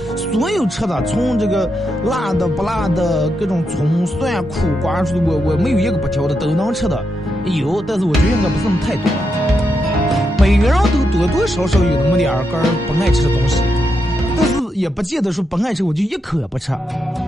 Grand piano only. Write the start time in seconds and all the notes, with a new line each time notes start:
Already playing: A#3 C#4 F#4 A#4 C5
0.08 A#3 C#4 F#4 A#4
0.98 G#2 A#3 C4 D#4 G#4
1.87 A#3 C4 D#4 G#4
2.76 A#3 C4 D#4 G#4
3.66 A#3 C4 D#4 G#4
4.55 C3 G#3 F4 G#4
5.45 C3 G#3 F4 A#4
6.35 G#2 G#3 C4 D#4 G#4
7.25 G#3 C4 D#4 G#4
8.14 G#2 G#3 C#4 D#4 G#4
9.04 G#3 C#4 D#4 F#4
9.93 G#3 C#4 D#4 G#4
10.83 G#3 C#4 D#4 G#4
11.72 A#2 A#3 C#4 F4 G#4
11.79 A#4
12.61 C4 C#4 F4 A#4
13.51 C4 C#4 F4 A#4
14.40 C4 C#4 F4 A#4